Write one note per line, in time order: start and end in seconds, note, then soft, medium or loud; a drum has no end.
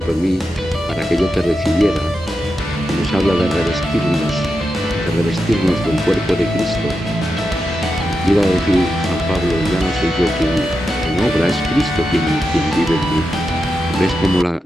0.09 0.32 E1 medium
0.09 open hi-hat medium
0.41 0.53 E1 medium
0.41 snare loud
0.41 open hi-hat medium
0.56 0.68 E1 medium
0.56 0.74 B4 medium
0.56 kick medium
0.71 0.83 E1 medium
0.71 0.89 D5 loud
0.71 kick loud
0.71 open hi-hat medium
0.87 0.99 A1 medium
0.87 1.20 E5 loud
1.02 1.14 E1 medium
1.02 snare loud
1.02 open hi-hat medium
1.18 1.30 E1 medium
1.18 1.36 D5 medium
1.18 kick medium
1.34 1.45 E1 medium
1.34 1.81 E5 loud
1.34 kick loud
1.34 open hi-hat medium
1.50 1.61 E1 medium
1.64 1.76 E1 medium
1.64 snare loud
1.64 open hi-hat medium
1.81 1.92 E2 medium
1.81 1.96 D5 medium
1.81 kick medium
1.96 2.08 E1 loud
1.96 2.14 D5 medium
1.96 kick medium
1.96 open hi-hat medium
2.10 2.22 E1 medium
2.14 2.27 C5 medium
2.26 2.38 B1 medium
2.26 2.49 B4 medium
2.26 snare loud
2.26 open hi-hat medium
2.42 2.54 E1 medium
2.42 snare medium
2.58 2.81 D2 medium
2.58 3.19 D3 medium
2.58 2.72 D3 medium
2.58 2.73 A3 medium
2.58 3.21 A3 medium
2.58 2.74 D4 loud
2.58 3.20 D4 medium
2.58 3.21 F#4 medium
2.58 3.22 A4 medium
2.58 kick loud
2.58 open hi-hat medium
2.74 2.88 D3 medium
2.74 2.88 A3 medium
2.89 3.01 D2 medium
2.89 3.03 D3 medium
2.89 3.04 A3 medium
2.89 snare medium
2.89 open hi-hat soft
3.04 3.16 D2 medium
3.04 3.19 D3 medium
3.04 3.19 A3 medium
3.04 kick medium
3.10 3.25 B4 medium
3.20 3.32 D2 loud
3.20 3.81 D3 medium
3.20 3.35 D3 medium
3.20 3.35 A3 medium
3.20 3.83 A3 medium
3.20 3.82 D4 medium
3.20 3.82 F#4 medium
3.20 3.84 A4 medium
3.20 kick loud
3.20 open hi-hat medium
3.25 3.39 D5 medium
3.36 3.48 G2 medium
3.36 3.50 D3 medium
3.36 3.50 A3 medium
3.36 3.54 E5 loud
3.51 3.64 D2 medium
3.51 3.66 D3 medium
3.51 3.66 A3 medium
3.51 3.67 D4 medium
3.51 snare loud
3.51 open hi-hat soft
3.55 3.68 E5 loud
3.67 3.78 D2 medium
3.67 3.82 D3 medium
3.67 3.82 A3 medium
3.67 3.82 D4 medium
3.67 3.84 D5 medium
3.67 kick medium
3.82 3.94 D2 medium
3.82 4.43 D3 medium
3.82 3.97 D3 medium
3.82 4.45 A3 medium
3.82 3.97 A3 medium
3.82 4.44 D4 medium
3.82 4.44 F#4 loud
3.82 4.47 A4 loud
3.82 4.30 E5 loud
3.82 kick medium
3.82 open hi-hat soft
3.98 4.10 D2 medium
3.98 4.12 D3 medium
3.98 4.12 A3 medium
4.14 4.26 D2 medium
4.14 4.28 D3 medium
4.14 4.28 A3 medium
4.14 snare loud
4.14 open hi-hat medium
4.29 4.43 D3 medium
4.29 4.41 D3 medium
4.29 4.43 A3 medium
4.29 4.43 D5 medium
4.29 kick medium
4.44 4.56 D2 medium
4.44 4.58 D3 medium
4.44 4.90 D3 medium
4.44 4.59 A3 medium
4.44 4.91 A3 medium
4.44 4.91 D4 medium
4.44 4.91 F#4 medium
4.44 4.92 A4 medium
4.44 4.60 D5 loud
4.44 kick loud
4.44 open hi-hat medium
4.60 4.72 D2 medium
4.60 4.74 D3 medium
4.60 4.74 A3 medium
4.60 4.74 C5 medium
4.74 4.88 G1 medium
4.74 4.90 D3 medium
4.74 4.90 A3 medium
4.74 4.90 D4 medium
4.74 4.98 B4 medium
4.74 snare loud
4.74 open hi-hat medium
4.90 5.02 A1 medium
4.90 5.05 A2 medium
4.90 5.54 A2 medium
4.90 5.54 E3 medium
4.90 5.06 E3 medium
4.90 5.06 A3 loud
4.90 5.53 A3 medium
4.90 5.53 C4 medium
4.90 5.52 E4 medium
4.90 5.52 A4 medium
4.90 kick loud
5.07 5.30 A1 medium
5.07 5.20 A2 medium
5.07 5.21 E3 medium
5.07 open hi-hat medium
5.23 5.36 A2 medium
5.23 5.36 E3 medium
5.37 5.49 A1 medium
5.37 5.51 A2 medium
5.37 5.51 E3 medium
5.37 snare loud
5.37 open hi-hat medium
5.52 5.64 A1 medium
5.52 5.67 A2 medium
5.52 6.13 A2 medium
5.52 5.67 E3 medium
5.52 6.14 E3 medium
5.52 6.14 A3 medium
5.52 6.14 C4 medium
5.52 6.16 E4 medium
5.52 6.13 A4 medium
5.52 5.69 C5 medium
5.52 kick medium
5.67 5.79 A1 medium
5.67 5.82 A2 medium
5.67 5.82 E3 medium
5.67 5.84 D5 loud
5.67 kick loud
5.67 open hi-hat medium
5.84 5.95 D2 medium
5.84 5.97 A2 medium
5.84 5.98 E3 medium
5.84 6.14 E5 loud
5.98 6.10 A1 medium
5.98 6.14 A2 medium
5.98 6.14 E3 medium
5.98 6.14 A3 loud
5.98 snare loud
5.98 open hi-hat medium
6.14 6.25 A1 medium
6.14 6.75 A2 medium
6.14 6.29 A2 medium
6.14 6.75 E3 loud
6.14 6.29 E3 loud
6.14 6.75 A3 medium
6.14 6.29 A3 medium
6.14 6.75 C4 medium
6.14 6.74 E4 medium
6.14 6.74 A4 medium
6.14 kick medium
6.29 6.40 A1 loud
6.29 6.44 A2 medium
6.29 6.44 E3 medium
6.29 7.18 E5 loud
6.29 kick medium
6.29 open hi-hat medium
6.45 6.57 A1 medium
6.45 6.59 A2 medium
6.45 6.59 E3 medium
6.59 6.72 A1 medium
6.59 6.74 A2 medium
6.59 6.74 E3 medium
6.59 snare loud
6.59 open hi-hat medium
6.75 6.86 A2 medium
6.75 6.90 A2 medium
6.75 7.37 A2 medium
6.75 6.90 E3 medium
6.75 7.37 E3 medium
6.75 7.36 A3 medium
6.75 7.36 C4 medium
6.75 7.36 E4 medium
6.75 7.36 A4 medium
6.75 kick medium
6.90 7.02 A1 loud
6.90 7.05 A2 medium
6.90 7.05 E3 medium
6.90 kick loud
6.90 snare medium
7.05 7.17 A1 medium
7.05 7.20 A2 medium
7.05 7.20 E3 medium
7.05 snare medium
7.21 7.33 E2 medium
7.21 7.36 A2 medium
7.21 7.36 E3 medium
7.21 7.36 A3 medium
7.21 snare medium
7.36 7.48 A1 medium
7.36 7.51 A2 medium
7.36 7.52 E3 medium
7.36 7.52 A3 loud
7.36 7.50 E5 medium
7.36 snare medium
7.51 7.62 E1 medium
7.51 7.98 E2 medium
7.51 7.98 B2 loud
7.51 8.58 E3 medium
7.51 7.97 E3 loud
7.51 8.59 G3 medium
7.51 8.60 B3 loud
7.51 8.58 E4 loud
7.51 7.83 E5 medium
7.51 kick loud
7.51 crash loud
7.66 7.76 E1 medium
7.82 7.92 E1 medium
7.82 8.00 F#5 loud
7.82 snare loud
7.82 open hi-hat medium
7.98 8.08 E1 medium
7.98 8.43 E2 medium
7.98 8.44 B2 medium
7.98 8.43 E3 medium
7.98 8.30 G5 loud
7.98 kick medium
8.13 8.23 E1 loud
8.13 kick loud
8.13 open hi-hat medium
8.28 8.38 E1 medium
8.28 kick medium
8.43 8.53 E1 loud
8.43 8.72 E2 medium
8.43 8.74 B2 medium
8.43 8.74 E3 medium
8.43 8.59 E5 loud
8.43 snare loud
8.43 open hi-hat medium
8.58 8.69 E1 medium
8.58 8.73 E2 medium
8.58 8.74 B2 medium
8.58 8.73 E3 loud
8.58 8.73 E3 medium
8.58 8.74 G3 medium
8.58 8.75 B3 medium
8.58 8.74 E4 medium
8.58 8.76 E5 medium
8.58 kick medium
8.73 8.83 E1 loud
8.73 9.19 E2 loud
8.73 9.19 B2 loud
8.73 9.81 E3 medium
8.73 9.18 E3 loud
8.73 9.81 G3 loud
8.73 9.81 B3 loud
8.73 9.82 E4 loud
8.73 9.06 G5 medium
8.73 kick loud
8.73 open hi-hat medium
8.89 8.99 E2 medium
9.04 9.14 E1 loud
9.04 9.20 E5 medium
9.04 snare loud
9.04 open hi-hat medium
9.19 9.29 E1 medium
9.19 9.65 E2 medium
9.19 9.66 B2 medium
9.19 9.65 E3 medium
9.19 9.36 E5 medium
9.19 kick medium
9.35 9.45 E1 loud
9.35 9.82 E5 loud
9.35 kick loud
9.35 open hi-hat medium
9.50 9.60 G1 medium
9.50 kick medium
9.65 9.75 A1 medium
9.65 9.81 E2 medium
9.65 9.80 B2 medium
9.65 9.82 E3 medium
9.65 snare loud
9.65 open hi-hat medium
9.80 9.91 B1 medium
9.80 10.87 B2 loud
9.80 10.25 B2 medium
9.80 10.88 F#3 loud
9.80 10.27 F#3 loud
9.80 10.89 B3 loud
9.80 10.28 B3 loud
9.80 10.89 D4 loud
9.80 9.95 F#5 loud
9.80 kick loud
9.80 crash loud
9.97 10.07 B1 loud
9.97 10.28 F#5 medium
10.12 10.22 B1 medium
10.26 10.37 B1 loud
10.26 10.72 B2 medium
10.26 10.71 F#3 medium
10.26 10.70 B3 loud
10.26 10.43 E5 loud
10.26 snare loud
10.26 open hi-hat medium
10.42 10.52 B1 medium
10.42 10.74 D5 medium
10.42 kick medium
10.57 10.67 B1 loud
10.57 kick loud
10.57 open hi-hat medium
10.71 10.83 B1 medium
10.71 11.03 B2 medium
10.71 11.03 F#3 medium
10.71 11.02 B3 medium
10.71 kick medium
10.87 10.98 B1 medium
10.87 11.02 B2 medium
10.87 11.03 B2 medium
10.87 11.03 F#3 medium
10.87 11.04 B3 medium
10.87 11.04 D4 medium
10.87 11.05 F#5 loud
10.87 snare loud
10.87 open hi-hat medium
11.03 11.13 B1 medium
11.03 11.21 F#5 loud
11.03 kick medium
11.17 11.28 D2 loud
11.17 11.63 D3 loud
11.17 12.25 D3 loud
11.17 12.26 F#3 loud
11.17 11.64 A3 medium
11.17 12.26 A3 loud
11.17 11.63 D4 loud
11.17 11.52 D5 medium
11.17 kick loud
11.17 open hi-hat medium
11.21 12.25 D4 loud
11.36 11.45 D3 medium
11.49 11.60 D2 medium
11.49 11.65 F#5 loud
11.49 snare loud
11.49 open hi-hat medium
11.65 11.75 D2 loud
11.65 12.09 D3 medium
11.65 12.10 A3 medium
11.65 12.10 D4 medium
11.65 11.80 F#5 loud
11.65 kick loud
11.80 11.90 D2 loud
11.80 12.28 F#5 loud
11.80 kick loud
11.80 open hi-hat medium
11.96 12.06 F#2 medium
11.96 kick medium
12.10 12.21 D2 loud
12.10 12.40 D3 medium
12.10 12.41 A3 medium
12.10 12.42 D4 medium
12.10 snare medium
12.26 12.36 D2 medium
12.26 12.40 D3 medium
12.26 12.42 D3 medium
12.26 12.41 F#3 medium
12.26 12.41 A3 medium
12.26 12.42 A3 medium
12.26 12.41 D4 medium
12.26 12.41 G5 loud
12.26 snare loud
12.40 12.52 E1 loud
12.40 12.86 E2 medium
12.40 12.86 B2 loud
12.40 13.48 E3 medium
12.40 12.85 E3 loud
12.40 13.48 G3 loud
12.40 13.49 B3 loud
12.40 13.47 E4 loud
12.40 12.71 G5 loud
12.40 kick loud
12.40 splash medium
12.40 crash loud
12.56 12.66 E1 medium
12.72 12.82 E1 medium
12.72 12.87 A5 loud
12.72 snare loud
12.72 open hi-hat medium
12.86 12.97 E1 medium
12.86 13.30 E2 medium
12.86 13.32 B2 medium
12.86 13.32 E3 loud
12.86 13.16 B5 loud
12.86 kick medium
13.03 13.12 E1 loud
13.03 kick loud
13.03 open hi-hat medium
13.18 13.28 E1 medium
13.18 kick medium
13.32 13.42 E1 medium
13.32 13.61 E2 medium
13.32 13.62 B2 medium
13.32 13.63 E3 medium
13.32 13.48 G5 loud
13.32 snare loud
13.32 open hi-hat medium
13.48 13.58 E1 medium
13.48 13.62 E2 medium
13.48 13.64 B2 medium
13.48 13.63 E3 medium
13.48 13.63 G3 medium
13.48 13.65 B3 medium
13.48 13.63 E4 medium
13.48 13.62 G5 loud
13.48 kick medium
13.62 13.73 E1 loud
13.62 14.09 E2 loud
13.62 14.08 B2 loud
13.62 14.42 E3 loud
13.62 14.08 E3 loud
13.62 14.42 G3 loud
13.62 14.42 B3 loud
13.62 14.42 E4 loud
13.62 13.95 G5 loud
13.62 kick medium
13.62 open hi-hat medium
13.80 13.89 E2 medium
13.94 14.05 E1 loud
13.94 14.09 A5 loud
13.94 snare loud
13.94 open hi-hat medium
14.09 14.19 E1 medium
14.09 14.42 E2 medium
14.09 14.42 B2 medium
14.09 14.42 E3 medium
14.09 14.39 B5 loud
14.09 kick medium
14.25 14.35 E1 loud
14.25 kick loud
14.25 open hi-hat medium